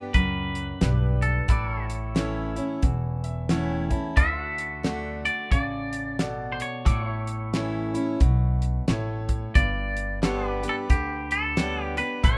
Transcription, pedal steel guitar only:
Already playing: G4 B4 D5
1.50 E4 B4 D5
1.72 C#5
1.76 A4
4.17 E4 A4 F5
4.39 F#4 F#5
6.85 F#4 A4 D5
7.07 E4 C#5
10.23 D4 A4 C#5
10.49 G4 B4
12.24 E4 A4 B4

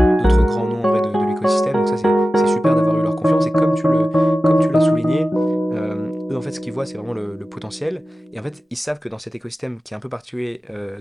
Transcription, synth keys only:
Already playing: F#3 D#4 F#4 G#5
0.24 G#3 F#4 A#4 F#5
0.84 G#3 F#4 C#5
1.14 G#3 F#4 G#4
1.44 G#3 F#4 C#5
1.74 G#3 F#4 A#4
2.04 G#3 F#4 A#4
2.34 G#3 F#4 A#4
2.64 E3 D#4 C#5
3.24 E3 D#4 C#5
3.54 E3 D#4 C#5
3.84 E3 D#4 C#5
4.14 E3 D#4 C#5
4.44 E3 D#4 C#5
4.74 E3 D#4 D#5
5.04 E3 D#4 D#5
5.32 F#3 D#4
5.36 B4

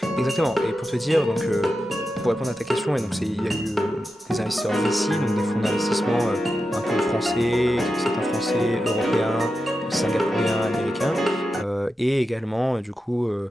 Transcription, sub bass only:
0.03 B1
0.45 B1
0.83 F#1
1.37 B1
2.17 F#1
2.58 F#1
2.97 F#2
3.51 C#2
4.31 G#1
4.73 G#1
5.11 G#2
5.65 G#1
6.45 D#1
6.87 D#1
7.26 D#2
7.79 D#1
8.60 B1
9.02 B1
9.40 F#1
9.94 B1
10.74 F#1
11.16 F#1
11.54 F#2

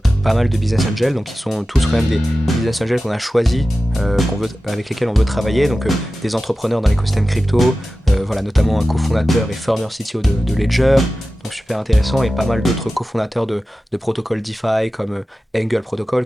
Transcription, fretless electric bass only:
0.05 G1
1.76 D#2
3.46 A#1
5.16 C2
6.86 G1
8.56 D#2
10.25 A#1
11.93 C2

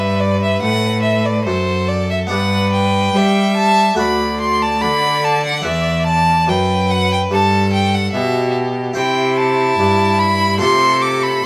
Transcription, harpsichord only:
Already playing: G2 D4 A4
0.63 A2
1.47 F#2
2.27 B3 D4 D5
2.31 G2
3.15 G3
3.95 A3 F#4 D5
3.99 D2
4.81 D3
5.62 E2 E4 B4
6.48 F#2
7.31 G2
8.14 B2
8.93 C3 E4 C5
9.79 G2
10.58 A3 F4 D5
10.62 C3

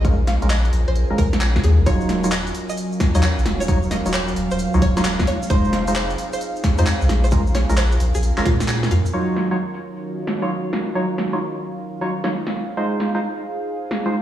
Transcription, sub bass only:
Already playing: A#1
0.42 A#1
0.73 A#1
0.88 A#1
1.10 G#1
1.18 A#1
1.56 C#2
1.64 D#2
1.78 G#1
1.86 D#1
3.15 D#2
3.38 A#1
3.46 D#1
4.06 D#1
4.36 D#1
4.51 D#1
4.74 C#2
4.82 D#1
5.50 F1
6.79 F2
7.01 C2
7.09 A#1
7.70 A#1
8.00 A#1
8.15 A#1
8.38 G#1
8.46 A#2
8.91 F2

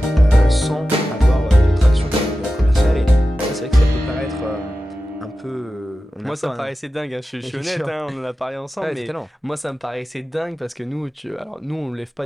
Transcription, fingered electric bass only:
0.02 D#3
0.32 A#1
0.61 D#3
1.20 D#2
1.51 F2
1.82 D#2
2.12 D2
2.59 C2
2.75 C2
3.08 F3
3.73 D#2

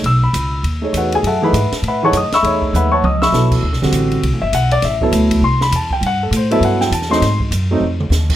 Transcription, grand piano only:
0.06 E6
0.24 B5
0.82 A3 D#4 G#4 C#5
0.97 F#4 B4 C#5 F#5
1.15 G#4 G#5
1.27 A4 E5 F#5 A5
1.42 E3 A3 D#4 G#4 B4 E5 F#5 B5
1.88 B4 E5 F#5 B5
2.03 E3 A3 D#4 G#4 C#5 F#5 A5 C#6
2.17 D#5 D#6
2.34 E5 B5 C#6 E6
2.43 A3 D#4 G#4 C#5
2.76 B4 E5 F#5 B5
2.92 C#5 F#5 A5 C#6
3.05 D#5 D#6
3.22 E5 B5 C#6 E6
3.32 F#3 B3 E4 A4
3.82 D3 G3 C4 F#4
4.42 E5
4.55 F#5
4.72 D5
4.85 E5
5.02 F#3 B3 E4 A4
5.44 C6
5.62 B5
5.76 A5
5.93 G5
6.07 F#5
6.23 A4
6.37 C5
6.51 F#3 B3 E4 A4 E5
6.65 F#5
6.81 G5
6.93 A5
7.10 F#3 A3 C4 D#4 C6
7.71 F#3 A3 C4 D#4

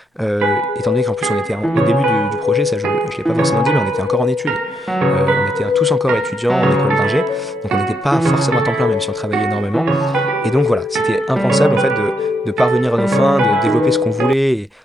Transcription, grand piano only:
1.63 E3
1.77 C#3
3.25 E3
3.39 C#3
4.87 F#3
5.01 C#3
6.50 F#3
6.63 C#3
8.12 E3
8.25 C#3
9.74 E3
9.88 C#3
11.36 G3
11.50 C#3
12.98 G3
13.12 C#3
13.66 D#3

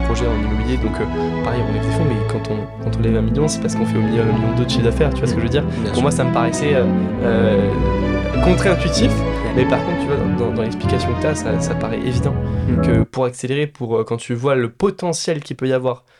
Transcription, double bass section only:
Already playing: A#1
0.18 B1
0.80 E2
1.47 A1
2.77 A1
3.40 A1
4.02 B1
4.65 C2
5.27 E1
5.90 E1
6.51 F#1
7.12 G1
7.74 B1
8.34 B1
8.95 A1
9.56 E1
10.19 F#1
10.82 F1
11.46 E1
12.11 E1
12.77 A1

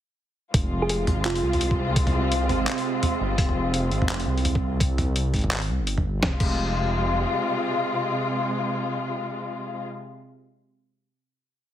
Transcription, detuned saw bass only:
0.54 F1
1.08 G#1
1.25 F1
1.43 C2
2.50 G#1
3.21 G1
3.38 F1
3.91 G#1
4.09 F1
4.27 C2
5.34 G#1
5.69 C2
5.80 G1
6.23 F1
6.40 F1

